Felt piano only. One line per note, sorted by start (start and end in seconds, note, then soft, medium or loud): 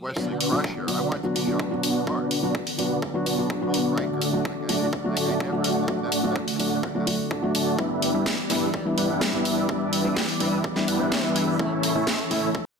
0.16 0.23 F#3 medium
0.16 0.24 B3 medium
0.16 0.24 D4 medium
0.16 0.24 F#4 medium
0.52 0.59 F#3 medium
0.52 0.59 B3 medium
0.52 0.59 D4 medium
0.52 0.60 F#4 medium
0.87 0.95 F#3 medium
0.87 0.95 B3 medium
0.87 0.95 D4 medium
0.87 0.95 F#4 medium
1.23 1.44 F#3 medium
1.23 1.45 B3 medium
1.23 1.45 D4 medium
1.23 1.45 F#4 medium
1.47 1.68 F#3 medium
1.47 1.68 B3 medium
1.47 1.69 D4 medium
1.47 1.69 F#4 medium
1.71 2.04 F#3 medium
1.71 2.04 B3 medium
1.71 2.04 D4 medium
1.71 2.05 F#4 medium
2.07 2.14 F#3 medium
2.07 2.14 B3 medium
2.07 2.14 D4 medium
2.07 2.15 F#4 medium
2.42 2.50 F#3 medium
2.42 2.50 B3 medium
2.42 2.50 D4 medium
2.42 2.50 F#4 medium
2.78 2.85 F#3 medium
2.78 2.86 B3 medium
2.78 2.86 D4 medium
2.78 2.86 F#4 medium
3.14 3.35 F#3 medium
3.14 3.35 B3 medium
3.14 3.35 D4 medium
3.14 3.36 F#4 medium
3.38 3.59 F#3 medium
3.38 3.59 B3 medium
3.38 3.59 D4 medium
3.38 3.59 F#4 medium
3.61 3.95 F#3 medium
3.61 3.95 B3 medium
3.61 3.95 D4 medium
3.61 3.95 F#4 medium
3.97 4.04 F#3 medium
3.97 4.05 A3 medium
3.97 4.05 D4 medium
3.97 4.05 F#4 medium
4.33 4.40 F#3 medium
4.33 4.40 A3 medium
4.33 4.40 D4 medium
4.33 4.41 F#4 medium
4.69 4.76 F#3 medium
4.69 4.76 A3 medium
4.69 4.76 D4 medium
4.69 4.76 F#4 medium
5.04 5.25 F#3 medium
5.04 5.26 A3 medium
5.04 5.26 D4 medium
5.04 5.26 F#4 medium
5.28 5.49 F#3 medium
5.28 5.49 A3 medium
5.28 5.50 D4 medium
5.28 5.50 F#4 medium
5.52 5.85 F#3 medium
5.52 5.85 A3 medium
5.52 5.85 D4 medium
5.52 5.86 F#4 medium
5.87 5.95 F#3 medium
5.87 5.95 A3 medium
5.87 5.95 D4 medium
5.87 5.95 F#4 medium
6.23 6.31 F#3 medium
6.23 6.31 A3 medium
6.23 6.31 D4 medium
6.23 6.31 F#4 medium
6.59 6.66 F#3 medium
6.59 6.66 A3 medium
6.59 6.67 D4 medium
6.59 6.67 F#4 medium
6.95 7.04 F#3 medium
6.95 7.05 A3 medium
6.95 7.05 D4 medium
6.95 7.05 F#4 medium
7.07 7.14 F#3 medium
7.07 7.14 A3 medium
7.07 7.14 D4 medium
7.07 7.14 F#4 medium
7.42 7.75 F#3 medium
7.42 7.76 A3 medium
7.42 7.76 D4 medium
7.42 7.76 F#4 medium
7.78 7.85 G3 medium
7.78 7.85 B3 medium
7.78 7.86 D4 medium
7.78 7.86 E4 medium
8.14 8.21 G3 medium
8.14 8.21 B3 medium
8.14 8.21 D4 medium
8.14 8.22 E4 medium
8.49 8.57 G3 medium
8.49 8.57 B3 medium
8.49 8.57 D4 medium
8.49 8.57 E4 medium
8.85 9.06 G3 medium
8.85 9.07 B3 medium
8.85 9.07 D4 medium
8.85 9.07 E4 medium
9.09 9.30 G3 medium
9.09 9.30 B3 medium
9.09 9.31 D4 medium
9.09 9.31 E4 medium
9.33 9.66 G3 medium
9.33 9.66 B3 medium
9.33 9.66 D4 medium
9.33 9.67 E4 medium
9.68 9.76 G3 medium
9.68 9.76 B3 medium
9.68 9.76 D4 medium
9.68 9.76 E4 medium
10.04 10.11 G3 medium
10.04 10.12 B3 medium
10.04 10.12 D4 medium
10.04 10.12 E4 medium
10.40 10.47 G3 medium
10.40 10.47 B3 medium
10.40 10.48 D4 medium
10.40 10.48 E4 medium
10.76 10.97 G3 medium
10.76 10.97 B3 medium
10.76 10.97 D4 medium
10.76 10.97 E4 medium
10.99 11.21 G3 medium
10.99 11.21 B3 medium
10.99 11.21 D4 medium
10.99 11.21 E4 medium
11.23 11.56 G3 medium
11.23 11.57 B3 medium
11.23 11.57 D4 medium
11.23 11.57 E4 medium
11.59 11.66 E3 medium
11.59 11.66 A3 medium
11.59 11.67 C#4 medium
11.59 11.67 E4 medium
11.95 12.02 E3 medium
11.95 12.02 A3 medium
11.95 12.02 C#4 medium
11.95 12.03 E4 medium
12.30 12.38 E3 medium
12.30 12.38 A3 medium
12.30 12.38 C#4 medium
12.30 12.38 E4 medium